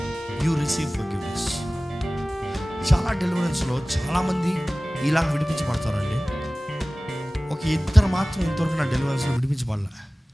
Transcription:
Already playing: D3 G3 A#3 F4 A#4
0.02 muted clean electric guitar stroke, snare
0.14 muted clean electric guitar stroke, open hi-hat
0.28 G2 A#3 F4 G4 D5
0.40 A4, muted clean electric guitar stroke, kick, snare, clap, closed hi-hat
0.55 A#3 F4 G4 D5
0.68 F2 A#3 F4 G4 D5, open hi-hat
0.81 muted clean electric guitar stroke
0.89 A4
0.94 G2 G4, muted clean electric guitar stroke, kick, closed hi-hat
1.09 muted clean electric guitar stroke
1.21 A#3 F4 G4 D5, open hi-hat
1.35 A#1, muted clean electric guitar stroke
1.47 G1 A#3 F4 G4 D5, kick, snare, clap, closed hi-hat
1.64 muted clean electric guitar stroke
1.73 F1, muted clean electric guitar stroke, open hi-hat
1.90 A#3 F4 G4 D5
2.01 G1 A#3 F4 G4 D5, kick, closed hi-hat
2.16 muted clean electric guitar stroke, snare
2.29 muted clean electric guitar stroke, open hi-hat
2.42 G2 A#3 F4 G4 D5
2.54 A4, kick, snare, clap, closed hi-hat
2.70 A#3 F4 G4 D5
2.81 F2 A#3 F4 G4 D5, open hi-hat
2.96 muted clean electric guitar stroke
3.08 G2 A#4, muted clean electric guitar stroke, kick, closed hi-hat
3.22 muted clean electric guitar stroke
3.35 A#3 F4 G4 D5, open hi-hat
3.49 C2, muted clean electric guitar stroke
3.61 muted clean electric guitar stroke, kick, snare, clap, closed hi-hat
3.76 A#1, muted clean electric guitar stroke
3.87 D2 F#3 C4 F#4 A4 D5, open hi-hat
4.02 C2 C4 F#4 A4 D5
4.15 D2 C4 F#4 A4 D5, kick, closed hi-hat
4.29 muted clean electric guitar stroke
4.41 muted clean electric guitar stroke, open hi-hat
4.55 D3 C4 F#4 A4 D5
4.67 C5, muted clean electric guitar stroke, kick, snare, clap, closed hi-hat
4.83 C4 F#4 A4 D5
4.95 C3 C4 F#4 A4 D5, open hi-hat
5.10 muted clean electric guitar stroke
5.21 D3 D5, muted clean electric guitar stroke, kick, closed hi-hat
5.36 muted clean electric guitar stroke
5.48 C4 F#4 A4 D5, open hi-hat
5.62 F#2, muted clean electric guitar stroke
5.73 D2 D5, muted clean electric guitar stroke, kick, snare, clap
5.90 muted clean electric guitar stroke
6.00 C2 C4 F#4 A4 D5, open hi-hat
6.18 C4 F#4 A4 D5
6.26 D2 C4 C5, kick, closed hi-hat
6.31 F#4 A4 D5
6.43 muted clean electric guitar stroke, snare
6.55 muted clean electric guitar stroke, open hi-hat
6.68 D3 C4 F#4 A4 D5
6.80 A#4, muted clean electric guitar stroke, kick, snare, clap, closed hi-hat
6.96 C4 F#4 A4 D5
7.08 C3 C4 F#4 A4 D5, open hi-hat
7.23 muted clean electric guitar stroke
7.35 D3 A4, muted clean electric guitar stroke, kick, closed hi-hat
7.50 muted clean electric guitar stroke
7.61 C4 F#4 A4 D5, open hi-hat
7.76 F#2, muted clean electric guitar stroke
7.88 muted clean electric guitar stroke, kick, snare, clap, closed hi-hat
8.01 F2 D4 F#4 A4, muted clean electric guitar stroke
8.14 D#1 C4 D4 F#4 A4 D5, open hi-hat
8.29 F#1 C4 F#4 A4 D5
8.39 G1 D3 G3 A#3 D4 F4 A#4 D5, kick, closed hi-hat
8.44 C5
8.55 muted clean electric guitar stroke, snare
8.67 muted clean electric guitar stroke, open hi-hat
8.82 G2 D4 F4 A#4 D5
8.94 A#4, muted clean electric guitar stroke, kick, snare, clap, closed hi-hat
9.09 D4 F4 A#4 D5
9.21 F2 D4 F4 A#4 D5 F5, open hi-hat

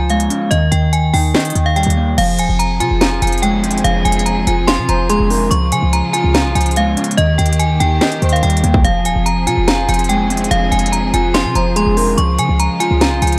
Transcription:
Already playing: C#2 F3 F4 F5
0.10 G#3 F5, closed hi-hat
0.20 closed hi-hat
0.30 C#4, closed hi-hat
0.51 D#2 D#3 D#5, closed hi-hat
0.72 D#2 G5, closed hi-hat
0.93 G#5, closed hi-hat
1.14 D#2 D#4 G5, open hi-hat
1.34 D#5 G5, snare, closed hi-hat
1.40 closed hi-hat
1.45 closed hi-hat
1.50 closed hi-hat
1.55 D#2 D#3, closed hi-hat
1.66 F5
1.76 G3 G5, closed hi-hat
1.83 D#2, closed hi-hat
1.90 closed hi-hat
1.97 A#3
2.18 F1 F3 C4 G#4 F5, closed hi-hat, crash
2.39 D#1 G#5, closed hi-hat
2.49 F1
2.59 A#5, closed hi-hat
2.80 C3 F4 G#5, closed hi-hat
2.91 F1
3.01 F5 A#5, snare, closed hi-hat
3.22 F1 F3 G#5, closed hi-hat
3.27 closed hi-hat
3.32 closed hi-hat
3.38 closed hi-hat
3.42 G#3 G5, closed hi-hat
3.63 C4, closed hi-hat
3.71 closed hi-hat
3.78 closed hi-hat
3.84 F1 F3 F5, closed hi-hat
4.05 F1 G#5, closed hi-hat
4.12 closed hi-hat
4.19 closed hi-hat
4.26 A#5, closed hi-hat
4.47 F1 F4 G#5, closed hi-hat
4.67 F5 C6, snare, closed hi-hat
4.78 C3
4.89 F1 F3 C5 A#5, closed hi-hat
5.09 D#1 G#3 G#4 C6, closed hi-hat
5.20 F1
5.30 C4 A#4, open hi-hat
5.51 C#2 C#3 F3 G#3 F4 C#6, closed hi-hat
5.72 C#3 G#5, closed hi-hat
5.82 C#2
5.93 A#5, closed hi-hat
6.13 F4 G#5, closed hi-hat
6.24 C#2
6.34 F5 A#5, snare, closed hi-hat
6.45 C2
6.55 C#2 F3 G#5, closed hi-hat
6.61 closed hi-hat
6.66 closed hi-hat
6.71 closed hi-hat
6.76 G#3 F5, closed hi-hat
6.97 C#4, closed hi-hat
7.04 closed hi-hat
7.11 closed hi-hat
7.17 D#2 D#3 A#3 G4 D#5, closed hi-hat
7.38 D#2 G5, closed hi-hat
7.46 closed hi-hat
7.53 closed hi-hat
7.59 G#5, closed hi-hat
7.80 D#2 D#4 G5, closed hi-hat
8.01 D#5 G5, snare, closed hi-hat
8.12 closed hi-hat
8.22 D#2 D#3 C5, closed hi-hat
8.29 F5, closed hi-hat
8.36 closed hi-hat
8.43 D#2 G3 G5, closed hi-hat
8.50 closed hi-hat
8.57 closed hi-hat
8.63 D#2 A#3, closed hi-hat
8.74 kick
8.84 F1 F3 C4 G#4 F5, closed hi-hat
9.05 D#1 G#5, closed hi-hat
9.16 F1
9.26 A#5, closed hi-hat
9.47 C3 F4 G#5, closed hi-hat
9.57 F1
9.68 F5 A#5, snare, closed hi-hat
9.89 F1 F3 G#5, closed hi-hat
9.94 closed hi-hat
9.99 closed hi-hat
10.04 closed hi-hat
10.09 G#3 G5, closed hi-hat
10.30 C4, closed hi-hat
10.37 closed hi-hat
10.44 closed hi-hat
10.51 F1 F3 F5, closed hi-hat
10.72 F1 G#5, closed hi-hat
10.79 closed hi-hat
10.86 closed hi-hat
10.92 A#5, closed hi-hat
11.14 F1 F4 G#5, closed hi-hat
11.34 F5 C6, snare, closed hi-hat
11.45 C3
11.55 F1 F3 C5 A#5, closed hi-hat
11.76 D#1 G#3 G#4 C6, closed hi-hat
11.87 F1
11.97 C4 A#4, open hi-hat
12.18 C#2 C#3 F3 G#3 F4 C#6, closed hi-hat
12.39 C#3 G#5, closed hi-hat
12.49 C#2
12.60 A#5, closed hi-hat
12.80 F4 G#5, closed hi-hat
12.91 C#2
13.01 F5 A#5, snare, closed hi-hat
13.12 C2
13.22 C#2 F3 G#5, closed hi-hat
13.27 closed hi-hat
13.32 closed hi-hat

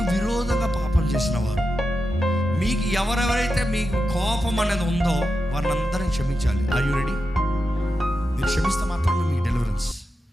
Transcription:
Already playing: F1 C3 F3 G#3 F4
0.07 C#5
0.18 D#1
0.34 F1
0.50 G#1 C5
1.14 D#5
1.36 C2
1.47 G#1
1.57 F1 F5
1.79 C#5
2.11 F2
2.22 C5
2.65 D#1
3.07 G#1
3.29 F1 F4 F5
3.50 C#5
3.93 G#1 C5
4.58 D#5
5.00 F1 F5
5.22 C#5
5.65 C5
6.07 F1
6.40 C2
6.68 F1 F3 C4 F6
6.73 G#4
6.93 C#6
7.04 D#1
7.20 F1
7.34 G#1 F3 C4 C6
7.39 D#4
7.76 F3 C4
7.81 D#4
8.00 D#6
8.22 C2
8.32 G#1
8.42 F1 F3 C4 F6
8.46 G#4
8.64 C#6
8.97 F2
9.05 F3 C4 C6
9.09 F4
9.50 D#1

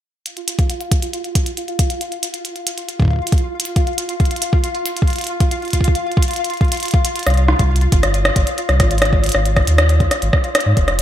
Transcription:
0.26 F4 F5, closed hi-hat
0.37 closed hi-hat
0.48 closed hi-hat
0.59 kick, closed hi-hat
0.70 closed hi-hat
0.81 closed hi-hat
0.92 kick, closed hi-hat
1.02 closed hi-hat
1.13 closed hi-hat
1.24 closed hi-hat
1.35 kick, closed hi-hat
1.46 closed hi-hat
1.57 closed hi-hat
1.68 closed hi-hat
1.79 kick, closed hi-hat
1.90 closed hi-hat
2.01 closed hi-hat
2.12 closed hi-hat
2.23 closed hi-hat
2.34 closed hi-hat
2.45 closed hi-hat
2.56 closed hi-hat
2.67 closed hi-hat
2.78 closed hi-hat
2.89 closed hi-hat
3.00 kick
3.02 kick
3.05 kick
3.08 kick
3.10 kick
3.13 kick
3.16 kick
3.19 kick
3.27 closed hi-hat
3.32 kick, closed hi-hat
3.38 closed hi-hat
3.60 closed hi-hat
3.65 closed hi-hat
3.76 kick, closed hi-hat
3.87 closed hi-hat
3.98 closed hi-hat
4.09 closed hi-hat
4.20 kick, closed hi-hat
4.25 closed hi-hat
4.31 closed hi-hat
4.36 closed hi-hat
4.42 closed hi-hat
4.53 kick
4.64 closed hi-hat
4.75 closed hi-hat
4.86 closed hi-hat
4.97 closed hi-hat
5.02 kick
5.08 closed hi-hat
5.10 closed hi-hat
5.13 closed hi-hat
5.16 closed hi-hat
5.19 closed hi-hat
5.21 closed hi-hat
5.24 closed hi-hat
5.27 closed hi-hat
5.40 kick, closed hi-hat
5.51 closed hi-hat
5.62 closed hi-hat
5.65 closed hi-hat
5.68 closed hi-hat
5.71 closed hi-hat
5.73 kick, closed hi-hat
5.81 kick, closed hi-hat
5.88 kick
5.95 closed hi-hat
6.12 closed hi-hat
6.17 kick
6.23 closed hi-hat
6.28 closed hi-hat
6.31 closed hi-hat
6.33 closed hi-hat
6.36 closed hi-hat
6.44 closed hi-hat
6.50 closed hi-hat
6.54 closed hi-hat
6.57 kick, closed hi-hat
6.61 closed hi-hat
6.65 closed hi-hat
6.68 closed hi-hat
6.72 closed hi-hat
6.75 closed hi-hat
6.77 closed hi-hat
6.80 closed hi-hat
6.83 closed hi-hat
6.86 closed hi-hat
6.88 closed hi-hat
6.91 kick, closed hi-hat
7.05 closed hi-hat
7.16 closed hi-hat
7.19 closed hi-hat
7.23 cross-stick, closed hi-hat
7.27 C2, closed hi-hat
7.30 closed hi-hat
7.34 closed hi-hat
7.37 closed hi-hat
7.48 cross-stick
7.59 C2, kick, closed hi-hat
7.76 closed hi-hat
7.81 closed hi-hat
7.92 G1, kick, closed hi-hat
8.03 cross-stick, closed hi-hat
8.14 closed hi-hat
8.25 cross-stick, closed hi-hat
8.36 G1, kick, closed hi-hat
8.47 closed hi-hat
8.58 closed hi-hat
8.69 C2, cross-stick, closed hi-hat
8.80 G#1, kick, cross-stick, closed hi-hat
8.91 closed hi-hat
8.98 cross-stick, closed hi-hat
9.02 closed hi-hat
9.05 closed hi-hat
9.13 kick
9.24 closed hi-hat
9.26 closed hi-hat
9.29 closed hi-hat
9.32 G#1, cross-stick, closed hi-hat
9.46 closed hi-hat
9.56 kick, cross-stick, closed hi-hat
9.67 D#2, closed hi-hat
9.78 cross-stick, closed hi-hat
9.89 closed hi-hat
10.00 kick, closed hi-hat
10.11 cross-stick, closed hi-hat
10.22 G#1, closed hi-hat
10.33 kick, cross-stick
10.44 closed hi-hat
10.55 cross-stick, closed hi-hat
10.60 closed hi-hat
10.66 G#2
10.77 F1, kick, closed hi-hat
10.88 cross-stick, closed hi-hat

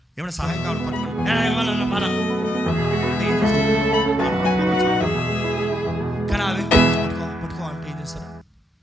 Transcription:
0.42 E2 B3 G#4 E5
0.55 B2
0.67 G#3
0.80 B3
0.93 G#3 B5
1.06 B3
1.17 E2 G#5
1.30 B2
1.43 G#3 F#5
1.55 B3
1.68 G#3 E5
1.80 B3
1.92 F#2 A4 D#5
2.05 F#3
2.17 A3
2.30 B3
2.42 A3 D#5
2.54 B3
2.66 E2 G#4 E5
2.78 B2
2.91 G#3 F#4
3.03 B3
3.16 G#3 G#4
3.29 B3
3.42 C#2 A4 E5
3.54 C#3
3.66 A3
3.80 C#4
3.93 A3 B5
4.05 C#4
4.19 B1 F#4 B4 A5
4.32 F#2
4.45 F#3 G#5
4.59 D#4
4.72 F#3 F#5
4.87 D#4
5.00 E2 G#4 E5
5.15 B2
5.29 G#3
5.44 E4
5.58 G#3
5.72 E4
5.86 E2
6.00 B2
6.15 G#3
6.30 E4
6.44 G#3
6.58 E4
6.71 E2 B2 E3 G#3 E4 G#4 B4 E5

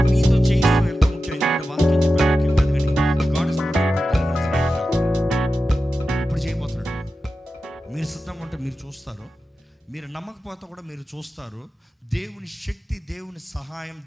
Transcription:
Already playing: B1 D4 F#4 G#4 C#5
0.08 closed hi-hat
0.23 B1, closed hi-hat
0.45 closed hi-hat
0.62 A1 B3 D4 G#4 C#5, closed hi-hat
1.02 kick, cross-stick, closed hi-hat
1.23 closed hi-hat
1.40 B3 D4 G#4 C#5, closed hi-hat
1.63 closed hi-hat
1.78 E2 D4 F#4 G#4, closed hi-hat
1.83 C#5
2.01 closed hi-hat
2.18 D2 D4 F#4 G#4 C#5, cross-stick, closed hi-hat
2.57 C#2, kick, cross-stick, closed hi-hat
2.79 closed hi-hat
2.96 D2 D4 F#4 G#4 C#5, closed hi-hat
3.20 cross-stick
3.35 E2, closed hi-hat
3.57 D3 B3, closed hi-hat
3.74 F#2 F#3 D4 F#4 G#4 B4 C#5 E5, closed hi-hat
3.96 G#3 E4 C#5 F#5, closed hi-hat
4.13 E2 F#4 D5 G#5, kick, cross-stick, closed hi-hat
4.35 B3 G#4, closed hi-hat
4.53 E1 D4 F#4 G#4 B4 C#5 E5, open hi-hat
4.75 C#5 F#5, closed hi-hat
4.89 E4 F#4, closed hi-hat
4.93 A1 B4 C#5
5.15 closed hi-hat
5.30 B1 B3 F#4 A4 C#5, closed hi-hat
5.53 closed hi-hat
5.70 C#2, kick, cross-stick, closed hi-hat
5.92 closed hi-hat
6.08 B1 B3 F#4 A4 C#5, closed hi-hat
6.47 A1, closed hi-hat
6.68 closed hi-hat
6.85 A1 B3 F#4 A4 C#5, closed hi-hat
7.07 closed hi-hat
7.24 C#5 F#5, kick, cross-stick, closed hi-hat
7.46 B4 E5, closed hi-hat
7.63 B3 F#4 G#4 A4 C#5, closed hi-hat
7.84 F#4 B4
7.99 E4 F#4 A4, closed hi-hat
8.04 D2 C#5
8.25 closed hi-hat
8.41 C#2 C#4 F#4 A4 C#5, closed hi-hat
8.80 B1, kick, cross-stick, closed hi-hat
9.02 closed hi-hat
9.19 C#2 C#4 F#4 A4 C#5, closed hi-hat
9.58 D2, closed hi-hat
9.80 E2, closed hi-hat
9.97 D2 C#4 F#4 A4 C#5, closed hi-hat
10.36 C#2, kick, cross-stick, closed hi-hat
10.59 closed hi-hat
10.75 A1 C#4 F#4 A4 C#5, closed hi-hat
10.98 closed hi-hat

